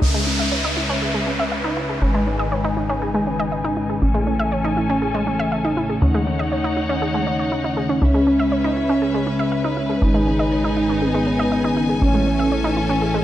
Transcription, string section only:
0.02 2.00 C#4 medium
0.02 3.98 B4 medium
0.02 2.00 E5 medium
2.02 4.00 D#4 medium
2.02 4.00 G#5 medium
4.02 6.00 C#4 medium
4.02 6.00 A4 medium
4.02 6.00 G#5 medium
6.02 8.00 D#4 medium
6.02 8.00 C#5 medium
6.02 8.00 F#5 medium
8.02 10.00 C#4 medium
8.02 11.98 B4 medium
8.02 10.00 E5 medium
10.02 12.00 D#4 medium
10.02 13.23 G#5 medium
12.02 13.23 C#4 medium
12.02 13.23 A4 medium

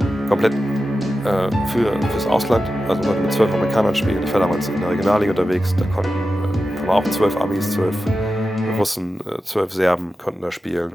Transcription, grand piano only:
0.02 4.00 C#3 medium
1.53 2.00 A5 medium
2.03 3.00 C#4 medium
2.03 3.00 G#4 medium
2.03 3.00 A4 medium
2.03 2.26 G#5 medium
2.29 2.52 F#5 medium
2.54 3.00 E5 medium
3.04 4.01 C#4 medium
3.04 4.01 G#4 soft
3.04 4.01 A4 medium
3.04 3.27 C#5 medium
3.28 3.51 B4 medium
3.54 4.00 C#5 medium
4.04 8.03 D3 medium
6.04 7.02 D4 medium
6.04 7.02 F#4 medium
6.04 7.02 B4 medium
7.05 8.04 D4 medium
7.05 8.04 F#4 soft
7.05 8.04 B4 medium
8.06 8.82 A3 medium

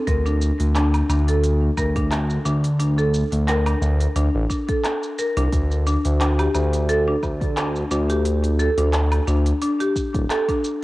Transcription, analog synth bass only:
0.07 0.51 D2 loud
0.60 1.02 D2 medium
1.09 1.70 D2 loud
1.78 2.39 D2 medium
2.46 3.24 D2 medium
3.32 3.75 D2 medium
3.82 4.07 D2 loud
4.16 4.29 D2 medium
4.34 4.46 A1 loud
5.37 5.48 C2 medium
5.52 5.97 D2 loud
6.05 6.48 D2 medium
6.55 7.16 D2 medium
7.23 7.84 D2 loud
7.91 8.69 D2 medium
8.78 9.20 D2 medium
9.28 9.53 D2 medium
10.14 10.25 D1 loud

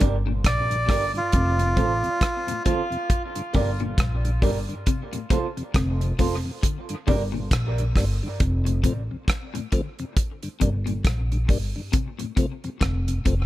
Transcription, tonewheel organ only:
0.00 0.09 D4 medium
0.25 0.32 G2 medium
0.25 0.32 D3 medium
0.70 0.76 G2 medium
0.70 0.76 D3 medium
0.88 0.97 G3 medium
0.88 0.97 A#3 medium
0.88 0.97 D4 medium
1.14 1.20 G2 medium
1.14 1.21 D3 medium
1.58 1.65 F2 medium
1.58 1.65 C3 medium
1.76 1.85 F3 medium
1.76 1.85 A3 medium
1.76 1.86 C4 medium
2.03 2.09 F2 medium
2.03 2.09 C3 medium
2.47 2.53 F2 medium
2.47 2.53 C3 medium
2.65 2.74 F3 medium
2.65 2.74 A3 medium
2.65 2.74 C4 medium
2.90 2.97 F2 medium
2.90 2.97 C3 medium
3.36 3.42 G2 medium
3.36 3.42 D3 medium
3.53 3.62 G3 medium
3.53 3.62 A#3 medium
3.53 3.63 D4 medium
3.80 3.86 G2 medium
3.80 3.86 D3 medium
4.25 4.31 G2 medium
4.25 4.31 D3 medium
4.42 4.51 G3 medium
4.42 4.51 A#3 medium
4.42 4.51 D4 medium
4.69 4.75 G2 medium
4.69 4.75 D3 medium
5.13 5.19 F2 medium
5.13 5.19 C3 medium
5.30 5.39 F3 medium
5.30 5.39 A3 medium
5.30 5.39 C4 medium
5.57 5.63 F2 medium
5.57 5.63 C3 medium
6.01 6.07 F2 medium
6.01 6.07 C3 medium
6.19 6.27 F3 medium
6.19 6.28 A3 medium
6.19 6.28 C4 medium
6.45 6.51 F2 medium
6.45 6.51 C3 medium
6.90 6.95 G2 medium
6.90 6.96 D3 medium
7.08 7.16 G3 medium
7.08 7.16 A#3 medium
7.08 7.16 D4 medium
7.34 7.40 G2 soft
7.34 7.40 D3 medium
7.79 7.84 G2 medium
7.79 7.84 D3 medium
7.96 8.05 G3 medium
7.96 8.05 A#3 medium
7.96 8.05 D4 medium
8.23 8.28 G2 medium
8.23 8.28 D3 medium
8.66 8.72 F2 medium
8.66 8.72 C3 medium
8.85 8.93 F3 medium
8.85 8.93 A3 medium
8.85 8.93 C4 medium
9.11 9.17 F2 medium
9.11 9.17 C3 medium
9.55 9.61 F2 medium
9.55 9.61 C3 medium
9.73 9.81 F3 medium
9.73 9.81 A3 medium
9.73 9.81 C4 medium
10.00 10.05 F2 medium
10.00 10.05 C3 medium
10.43 10.49 G2 medium
10.43 10.49 D3 medium
10.61 10.70 G3 medium
10.61 10.70 A#3 medium
10.61 10.70 D4 medium
10.88 10.93 G2 medium
10.88 10.93 D3 medium
11.32 11.37 G2 medium
11.32 11.37 D3 medium
11.50 11.58 G3 medium
11.50 11.58 A#3 medium
11.50 11.58 D4 medium
11.76 11.81 G2 medium
11.76 11.81 D3 medium
12.20 12.26 F2 medium
12.20 12.26 C3 medium
12.38 12.46 F3 medium
12.38 12.46 A3 medium
12.38 12.47 C4 medium
12.64 12.70 F2 medium
12.64 12.70 C3 medium
13.08 13.14 F2 medium
13.08 13.14 C3 medium
13.26 13.35 F3 medium
13.26 13.35 A3 medium
13.26 13.35 C4 medium

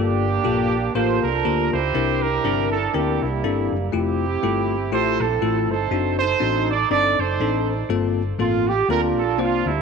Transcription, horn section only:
0.00 0.91 A#3 medium
0.00 0.91 D4 medium
0.00 0.91 G4 medium
0.95 1.22 F4 medium
0.95 1.91 A4 medium
0.95 1.23 C5 medium
1.23 1.90 D4 medium
1.23 1.91 F4 medium
1.23 1.69 A#4 medium
1.73 2.22 E4 medium
1.73 2.69 G4 medium
1.73 2.23 C5 loud
2.22 3.18 D4 medium
2.22 2.94 E4 medium
2.22 2.72 A#4 medium
2.72 2.92 A4 medium
2.95 3.21 A#3 medium
2.95 3.21 E4 medium
2.95 3.23 G4 medium
3.22 3.90 G3 medium
3.22 3.90 A#3 soft
3.22 3.72 E4 medium
3.94 4.89 C4 medium
3.94 4.89 E4 medium
3.94 4.89 G4 medium
4.93 5.20 E4 medium
4.93 5.20 A4 medium
4.93 5.21 C5 medium
5.21 5.88 C4 medium
5.21 5.88 E4 medium
5.21 5.70 A4 medium
5.71 6.19 D#4 medium
5.71 6.18 A4 medium
5.71 6.18 C5 medium
6.19 7.15 D#4 medium
6.19 6.90 A4 medium
6.19 6.66 C5 loud
6.70 6.91 D5 medium
6.92 7.17 A4 medium
6.92 7.17 D5 loud
7.19 7.86 D#4 medium
7.19 7.86 A4 medium
7.19 7.68 C5 medium
8.40 8.65 F4 medium
8.68 8.89 G4 loud
8.88 9.81 D4 medium
8.88 9.40 F4 medium
8.88 9.02 A#4 loud
9.19 9.38 A4 medium
9.41 9.67 F4 medium
9.66 9.81 G3 medium
9.66 9.81 A#3 medium
9.66 9.81 E4 medium

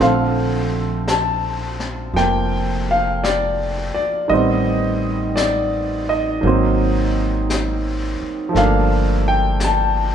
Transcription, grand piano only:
0.00 4.30 D3 soft
0.00 2.12 F3 soft
0.00 4.30 A3 soft
0.00 4.30 C4 medium
0.00 1.13 F5 medium
1.08 2.19 A5 medium
2.14 4.29 F3 soft
2.14 4.31 A#3 soft
2.14 2.86 G5 medium
2.91 3.26 F5 medium
3.24 3.93 D5 medium
3.94 4.27 D5 medium
4.28 6.40 D#3 soft
4.28 6.43 G3 soft
4.28 6.44 B3 soft
4.28 5.40 D#5 medium
4.34 6.45 C4 soft
5.36 6.11 D5 medium
6.09 8.17 D#5 medium
6.41 8.54 D#3 soft
6.41 8.55 F#3 soft
6.41 8.55 A#3 soft
6.47 8.57 C4 medium
8.49 10.14 F3 soft
8.53 10.14 A3 soft
8.53 10.14 A#3 soft
8.57 10.14 D4 medium
8.57 9.30 F5 medium
9.28 9.59 G5 medium
9.64 10.14 A5 medium

